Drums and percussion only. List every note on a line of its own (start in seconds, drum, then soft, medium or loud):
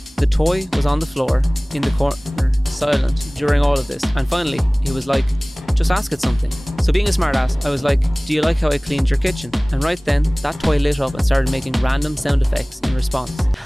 0.06 open hi-hat medium
0.06 shaker soft
0.18 kick loud
0.18 closed hi-hat medium
0.18 shaker soft
0.33 closed hi-hat soft
0.33 muted conga medium
0.33 shaker soft
0.46 open hi-hat loud
0.46 high conga medium
0.46 shaker medium
0.61 closed hi-hat soft
0.61 shaker soft
0.73 kick loud
0.73 snare loud
0.73 closed hi-hat medium
0.73 muted conga medium
0.73 shaker soft
0.89 closed hi-hat soft
0.89 high conga medium
0.89 shaker soft
1.01 open hi-hat loud
1.01 shaker medium
1.16 closed hi-hat soft
1.16 shaker soft
1.28 kick loud
1.28 closed hi-hat medium
1.28 muted conga medium
1.28 shaker soft
1.44 closed hi-hat soft
1.44 high conga loud
1.44 shaker soft
1.56 open hi-hat loud
1.56 shaker medium
1.71 closed hi-hat soft
1.71 muted conga medium
1.71 shaker soft
1.83 kick loud
1.83 snare loud
1.83 open hi-hat medium
1.83 high conga medium
1.83 shaker soft
1.98 closed hi-hat soft
1.98 shaker soft
2.11 open hi-hat loud
2.11 shaker medium
2.25 closed hi-hat soft
2.25 muted conga medium
2.25 high conga loud
2.25 shaker soft
2.38 kick loud
2.38 closed hi-hat medium
2.38 shaker soft
2.54 closed hi-hat soft
2.54 shaker soft
2.65 open hi-hat loud
2.65 muted conga medium
2.65 high conga loud
2.65 shaker medium
2.81 closed hi-hat soft
2.81 low conga medium
2.81 shaker soft
2.93 kick loud
2.93 snare loud
2.93 closed hi-hat medium
2.93 shaker soft
3.08 closed hi-hat soft
3.08 high conga medium
3.08 shaker soft
3.20 open hi-hat loud
3.20 muted conga medium
3.20 shaker medium
3.36 closed hi-hat soft
3.36 low conga medium
3.36 shaker soft
3.48 kick loud
3.48 closed hi-hat medium
3.48 shaker soft
3.63 closed hi-hat soft
3.63 muted conga medium
3.63 high conga medium
3.63 shaker soft
3.76 open hi-hat loud
3.76 shaker medium
3.91 closed hi-hat soft
3.91 shaker soft
4.03 kick loud
4.03 snare loud
4.03 closed hi-hat medium
4.03 high conga medium
4.03 shaker soft
4.18 closed hi-hat soft
4.18 muted conga medium
4.18 shaker soft
4.31 open hi-hat loud
4.31 shaker medium
4.46 open hi-hat medium
4.46 high conga medium
4.46 shaker soft
4.58 kick loud
4.58 closed hi-hat medium
4.58 muted conga medium
4.58 shaker soft
4.74 closed hi-hat soft
4.74 shaker soft
4.86 open hi-hat loud
4.86 high conga loud
4.86 shaker medium
5.01 closed hi-hat soft
5.01 shaker soft
5.13 kick loud
5.13 snare loud
5.13 closed hi-hat medium
5.13 muted conga medium
5.13 shaker soft
5.29 closed hi-hat soft
5.29 high conga medium
5.29 shaker soft
5.41 open hi-hat loud
5.41 shaker medium
5.56 closed hi-hat soft
5.56 muted conga medium
5.56 shaker soft
5.68 kick loud
5.68 closed hi-hat medium
5.68 shaker soft
5.84 closed hi-hat soft
5.84 high conga medium
5.84 shaker soft
5.96 open hi-hat loud
5.96 shaker medium
6.11 closed hi-hat soft
6.11 muted conga soft
6.11 shaker soft
6.23 kick loud
6.23 snare loud
6.23 open hi-hat medium
6.23 high conga medium
6.23 shaker soft
6.39 closed hi-hat soft
6.39 shaker soft
6.51 open hi-hat loud
6.51 muted conga medium
6.51 shaker medium
6.67 closed hi-hat soft
6.67 high conga loud
6.67 shaker soft
6.78 kick loud
6.78 closed hi-hat medium
6.78 shaker soft
6.94 closed hi-hat soft
6.94 shaker soft
7.06 kick medium
7.06 open hi-hat loud
7.06 muted conga medium
7.06 high conga medium
7.06 shaker medium
7.22 closed hi-hat soft
7.22 low conga medium
7.22 shaker soft
7.33 kick loud
7.33 snare loud
7.33 closed hi-hat medium
7.33 shaker soft
7.48 closed hi-hat soft
7.48 muted conga medium
7.48 high conga medium
7.48 shaker soft
7.61 open hi-hat loud
7.61 shaker medium
7.77 closed hi-hat soft
7.77 low conga medium
7.77 shaker soft
7.88 kick loud
7.88 closed hi-hat medium
7.88 shaker soft
8.04 closed hi-hat soft
8.04 muted conga medium
8.04 high conga loud
8.04 shaker soft
8.16 open hi-hat loud
8.16 shaker medium
8.31 closed hi-hat soft
8.31 shaker soft
8.43 kick loud
8.43 snare loud
8.43 closed hi-hat medium
8.43 muted conga medium
8.43 high conga medium
8.43 shaker soft
8.59 closed hi-hat soft
8.59 shaker soft
8.71 open hi-hat loud
8.71 shaker medium
8.86 open hi-hat medium
8.86 high conga loud
8.86 shaker soft
8.98 kick loud
8.98 closed hi-hat medium
8.98 shaker soft
9.14 closed hi-hat soft
9.14 muted conga medium
9.14 shaker soft
9.26 open hi-hat loud
9.26 high conga loud
9.26 shaker medium
9.41 closed hi-hat soft
9.41 shaker soft
9.53 kick loud
9.53 snare loud
9.53 closed hi-hat medium
9.53 muted conga medium
9.53 shaker soft
9.69 closed hi-hat soft
9.69 high conga medium
9.69 shaker soft
9.81 open hi-hat loud
9.81 shaker medium
9.97 closed hi-hat soft
9.97 shaker soft
10.09 kick loud
10.09 closed hi-hat medium
10.09 muted conga medium
10.09 shaker soft
10.24 closed hi-hat soft
10.24 high conga loud
10.24 shaker soft
10.37 open hi-hat loud
10.37 shaker medium
10.52 closed hi-hat soft
10.52 muted conga medium
10.52 shaker soft
10.64 kick loud
10.64 snare loud
10.64 open hi-hat medium
10.64 high conga medium
10.64 shaker soft
10.79 closed hi-hat soft
10.79 shaker soft
10.92 open hi-hat loud
10.92 shaker medium
11.07 closed hi-hat soft
11.07 muted conga soft
11.07 high conga loud
11.07 shaker soft
11.19 kick loud
11.19 closed hi-hat medium
11.19 shaker soft
11.35 closed hi-hat soft
11.35 shaker soft
11.46 open hi-hat loud
11.46 muted conga medium
11.46 high conga medium
11.46 shaker medium
11.62 closed hi-hat soft
11.62 low conga medium
11.62 shaker soft
11.74 kick loud
11.74 snare loud
11.74 closed hi-hat medium
11.74 shaker soft
11.89 closed hi-hat soft
11.89 high conga medium
11.89 shaker soft
12.01 open hi-hat loud
12.01 muted conga soft
12.01 shaker medium
12.17 closed hi-hat soft
12.17 low conga medium
12.17 shaker soft
12.29 kick loud
12.29 closed hi-hat medium
12.29 shaker soft
12.44 closed hi-hat soft
12.44 muted conga medium
12.44 high conga medium
12.44 shaker soft
12.56 open hi-hat loud
12.56 shaker medium
12.72 closed hi-hat soft
12.72 shaker soft
12.83 kick loud
12.83 snare loud
12.83 closed hi-hat medium
12.83 high conga medium
12.83 shaker soft
12.99 closed hi-hat soft
12.99 muted conga medium
12.99 shaker soft
13.11 open hi-hat loud
13.11 shaker medium
13.27 open hi-hat medium
13.27 high conga medium
13.27 shaker soft
13.39 kick loud
13.39 closed hi-hat medium
13.39 muted conga medium
13.39 shaker soft